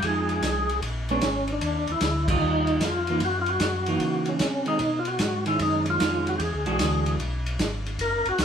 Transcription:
0.02 tonewheel organ F2, hollow-body jazz guitar F3 G#3 D#4, kick, ride
0.07 tonewheel organ G#4
0.29 ride
0.42 tonewheel organ C2, kick, snare, hi-hat pedal, ride
0.69 ride
0.82 tonewheel organ A#1, kick, ride
1.09 hollow-body jazz guitar G#3 B3 D4, tonewheel organ C#4, ride
1.21 tonewheel organ G#1, kick, snare, hi-hat pedal, ride
1.48 ride
1.52 tonewheel organ D4
1.61 tonewheel organ D#2, kick, ride
1.87 tonewheel organ D#2, ride
1.92 tonewheel organ E4
2.01 tonewheel organ D2, kick, snare, hi-hat pedal, ride
2.28 hollow-body jazz guitar D#3 G3 F4, tonewheel organ D#4, kick, crash
2.41 tonewheel organ D#2
2.67 ride
2.81 tonewheel organ F2, kick, snare, hi-hat pedal, ride
2.85 tonewheel organ F4
3.07 hollow-body jazz guitar E3 A#3 D#4, ride
3.20 tonewheel organ F#2, kick, ride
3.25 tonewheel organ F#4
3.41 tonewheel organ F4
3.46 tonewheel organ F#4, ride
3.60 tonewheel organ F#2, kick, snare, hi-hat pedal, ride
3.86 hollow-body jazz guitar E3 A#3 D#4, ride
4.00 tonewheel organ C#3, kick, ride
4.25 tonewheel organ C#4, ride
4.39 tonewheel organ C3, kick, snare, hi-hat pedal, ride
4.66 hollow-body jazz guitar D#3 G#3 C#4, tonewheel organ D#4, ride
4.79 tonewheel organ B2, kick, ride
4.99 tonewheel organ F4
5.05 tonewheel organ F#4, ride
5.19 tonewheel organ G#2, kick, snare, hi-hat pedal, ride
5.46 hollow-body jazz guitar D#3 G#3 C#4, tonewheel organ E4, ride
5.59 tonewheel organ F#2 D#4, kick, ride
5.86 ride
5.90 tonewheel organ F4
6.00 tonewheel organ F2, hollow-body jazz guitar D#3 G#3 C#4, kick, snare, hi-hat pedal, ride
6.27 tonewheel organ F#4, ride
6.38 tonewheel organ E2 G4 G#4, kick, ride
6.54 tonewheel organ D2
6.66 tonewheel organ B1, hollow-body jazz guitar E3 G#3 D4 F#4, ride
6.79 tonewheel organ D2, kick, snare, hi-hat pedal, ride
7.06 ride
7.19 tonewheel organ B1, kick, ride
7.46 ride
7.59 tonewheel organ G#1, kick, snare, hi-hat pedal, ride
7.86 ride
7.99 tonewheel organ F#1 A#4, kick, ride
8.25 tonewheel organ F#1 F#4, ride
8.38 tonewheel organ C#2, kick, snare, hi-hat pedal, ride

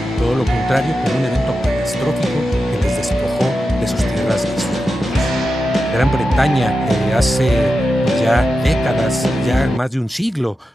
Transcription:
Already playing: picked electric bass A1, overdriven electric guitar A2 E3 C4 E4 A4, distorted electric guitar A2 E3 A3, clean electric guitar A3 C4 G4, soft synth lead E5
0.17 picked electric bass A1, distorted electric guitar E3 A3, clean electric guitar G4, kick, ride
0.45 picked electric bass B1, overdriven electric guitar B2 F#3 B3 D4 F#4, distorted electric guitar B2 F#3, clean electric guitar A3, soft synth lead F#5, kick, ride
0.50 distorted electric guitar B3
0.76 picked electric bass B1, distorted electric guitar F#3 B3, clean electric guitar A3, ride
1.05 distorted electric guitar B2 F#3, picked electric bass B2, overdriven electric guitar F#3 B3 D4, clean electric guitar F#4, soft synth lead E5, snare, ride
1.09 distorted electric guitar B3, overdriven electric guitar F#4
1.35 picked electric bass B1, clean electric guitar A3, soft synth lead E5, kick, ride
1.64 picked electric bass B1, overdriven electric guitar B2 F#3 B3 D4, clean electric guitar D4, soft synth lead D5, kick, ride
1.68 overdriven electric guitar F#4
1.93 picked electric bass B1, distorted electric guitar F#3 B3, clean electric guitar F#4, snare, ride
2.22 picked electric bass B1, distorted electric guitar B2 F#3 B3, overdriven electric guitar F#3 B3, clean electric guitar A3, soft synth lead B4, snare, ride
2.26 overdriven electric guitar D4 F#4
2.52 picked electric bass B1, distorted electric guitar F#3 B3, clean electric guitar F#4, kick, ride
2.81 picked electric bass B1, overdriven electric guitar B2 F#3 B3 D4 F#4, distorted electric guitar B2 F#3, clean electric guitar A3, soft synth lead D5, kick, ride
2.86 distorted electric guitar B3
3.11 picked electric bass B1, clean electric guitar A3, distorted electric guitar B3, kick, ride
3.15 distorted electric guitar F#3
3.39 picked electric bass B2, distorted electric guitar B2 F#3, overdriven electric guitar F#3 B3 D4 F#4, clean electric guitar F#4, soft synth lead E5, snare, ride
3.44 distorted electric guitar B3
3.69 picked electric bass B1, clean electric guitar A3, kick, ride
3.98 picked electric bass B1, overdriven electric guitar B2 F#3 B3 D4 F#4, clean electric guitar D4, soft synth lead D5, kick, snare
4.15 snare
4.28 picked electric bass B1, distorted electric guitar B3, clean electric guitar F#4, snare
4.32 distorted electric guitar F#3
4.44 snare
4.56 picked electric bass B1, distorted electric guitar B2 F#3, overdriven electric guitar F#3 B3 D4 F#4, clean electric guitar A3, snare
4.60 distorted electric guitar B3
4.73 snare
4.86 picked electric bass B1, distorted electric guitar B3, clean electric guitar F#4, snare
4.91 distorted electric guitar F#3
5.02 snare
5.14 picked electric bass C2, distorted electric guitar C3 G3 C4, overdriven electric guitar C3 G3 C4 E4 G4, clean electric guitar E3, soft synth lead E5, kick, crash
5.44 picked electric bass C2, clean electric guitar E3
5.73 picked electric bass C2, distorted electric guitar C3 G3, clean electric guitar A3, snare, crash
5.78 distorted electric guitar C4
6.01 picked electric bass C2, clean electric guitar E3, distorted electric guitar C4, soft synth lead A5, kick
6.05 distorted electric guitar G3
6.30 picked electric bass C2, distorted electric guitar C3 G3, clean electric guitar D4, soft synth lead G5, kick, crash
6.35 distorted electric guitar C4
6.59 picked electric bass C2, clean electric guitar E3, soft synth lead F#5
6.87 distorted electric guitar C3, clean electric guitar A3, soft synth lead E5, snare, crash
6.91 picked electric bass C2, distorted electric guitar G3 C4
7.18 picked electric bass C2, clean electric guitar G4, soft synth lead C5, kick
7.47 picked electric bass C2, distorted electric guitar C3 G3, clean electric guitar E3, soft synth lead D5, kick, crash
7.51 distorted electric guitar C4
7.78 picked electric bass C2, clean electric guitar E3, soft synth lead C5
8.06 picked electric bass C3, distorted electric guitar C3 G3, clean electric guitar A3, soft synth lead D5, snare, crash
8.11 distorted electric guitar C4
8.35 clean electric guitar E3, distorted electric guitar G3 C4, soft synth lead E5, kick
8.65 picked electric bass C2, distorted electric guitar C3 G3 C4, clean electric guitar D4, kick, crash
8.93 picked electric bass C2, clean electric guitar E3, snare
9.23 picked electric bass C2, distorted electric guitar C3 G3, clean electric guitar A3, snare, crash
9.28 distorted electric guitar C4
9.53 picked electric bass G1, clean electric guitar G4, kick, snare

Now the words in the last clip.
todo lo contrario como un evento catastrófico que les despojó de sus tierras y sus derechos. Gran Bretaña eh, hace pues ya décadas, ya más de un siglo,